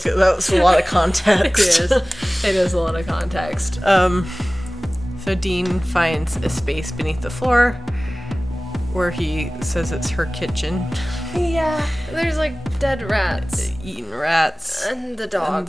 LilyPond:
<<
  \new Staff \with { instrumentName = "Synth drone" } { \clef bass \time 4/4 \key c \lydian \tempo 4 = 138 <b, b>1~ | <b, b>1~ | <b, b>1~ | <b, b>1~ |
<b, b>1~ | <b, b>1~ | <b, b>1~ | <b, b>1 | }
  \new DrumStaff \with { instrumentName = "Drums" } \drummode { \time 4/4 bd4 bd4 bd4 bd4 | bd4 bd4 bd8 bd8 bd4 | bd4 bd4 bd4 bd4 | bd4 bd4 bd8 bd8 bd4 |
bd4 bd4 bd4 bd4 | bd4 bd4 bd8 bd8 bd4 | bd4 bd4 bd4 bd4 | bd4 bd4 bd8 bd8 bd4 | }
>>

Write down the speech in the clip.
That was a lot of context. is. It is a lot of context. Um, so Dean finds a space beneath the floor where he says it's her kitchen, Yeah, there's like dead rats. eating rats And the dog.